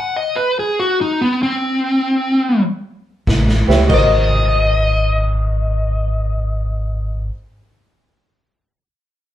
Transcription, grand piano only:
3.67 3.79 G4 medium
3.67 3.79 B4 medium
3.67 3.79 C#5 medium
3.67 3.80 E5 medium
3.87 7.27 F#4 medium
3.87 7.29 A#4 medium
3.92 7.31 C5 medium
3.92 7.34 D#5 medium

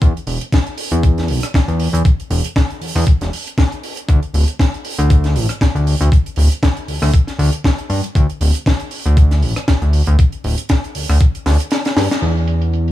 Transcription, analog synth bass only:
0.02 0.13 E2 loud
0.27 0.39 E1 medium
0.92 1.30 E2 loud
1.28 1.40 B1 medium
1.68 1.89 E2 medium
1.93 2.03 E2 loud
2.30 2.42 E1 medium
2.81 2.93 E2 soft
2.95 3.05 E2 loud
3.21 3.30 E1 medium
4.08 4.20 D2 loud
4.34 4.45 D1 medium
4.99 5.37 D2 loud
5.35 5.47 A1 medium
5.75 5.95 D2 medium
6.00 6.10 D2 loud
6.37 6.49 D1 medium
6.88 6.99 D2 soft
7.02 7.11 D2 loud
7.39 7.50 D2 loud
7.90 8.01 G2 medium
8.15 8.27 D2 loud
8.41 8.52 D1 medium
9.06 9.44 D2 loud
9.42 9.54 A1 loud
9.82 10.02 D2 medium
10.07 10.17 D2 loud
10.44 10.56 D1 medium
10.95 11.07 D2 soft
11.09 11.19 D2 loud
11.46 11.57 D2 loud
11.97 12.08 G2 medium
12.22 12.91 E2 medium

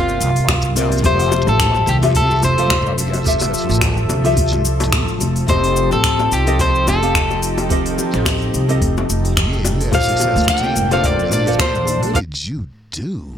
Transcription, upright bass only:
0.00 0.17 G1 medium
0.21 1.00 C2 medium
1.04 1.43 F1 loud
1.47 1.84 A1 loud
1.87 2.44 C2 medium
2.43 3.50 F1 medium
3.69 4.06 A1 loud
4.09 4.93 C2 medium
4.93 5.16 A1 medium
5.21 5.44 F1 medium
5.49 5.87 F1 loud
5.92 6.28 A1 loud
6.32 6.89 C2 medium
6.87 7.95 F1 medium
8.14 8.50 A1 loud
8.54 8.81 C2 medium
8.82 9.05 F1 loud
9.10 9.89 F1 medium
9.93 10.32 A#1 medium
10.36 10.73 D2 loud
10.76 11.32 F1 medium
11.32 12.22 A#1 medium

